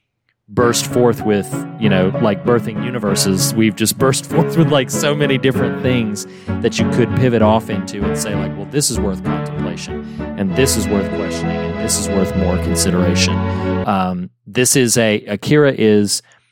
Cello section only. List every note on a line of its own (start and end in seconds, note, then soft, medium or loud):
0.60 0.68 C#3 soft
0.91 0.99 C#3 soft
1.53 1.61 C#3 soft
1.83 1.91 C#3 soft
2.14 2.22 C#3 soft
2.46 2.54 C#3 soft
2.77 2.85 C#3 soft
3.08 3.16 C#3 soft
3.39 3.47 C#3 soft
4.00 4.08 C#3 soft
4.31 4.39 C#3 soft
4.62 4.70 C#3 soft
4.93 5.01 C#3 soft
5.23 5.31 C#3 soft
5.54 5.62 F#2 medium
5.85 5.93 F#2 soft
6.47 6.55 F#2 soft
6.78 6.86 F#2 medium
7.09 7.17 F#2 soft
7.40 7.48 F#2 soft
7.71 7.79 F#2 soft
8.02 8.10 D2 medium
8.33 8.41 D2 soft
8.95 9.03 D2 soft
9.26 9.34 D2 medium
9.56 9.64 D2 soft
9.88 9.96 D2 soft
10.19 10.27 D2 soft
10.50 11.04 E2 soft
11.11 11.66 E2 soft
11.74 12.28 E2 soft
12.35 12.90 E2 soft
12.97 13.51 F#2 soft
13.59 13.84 F#2 soft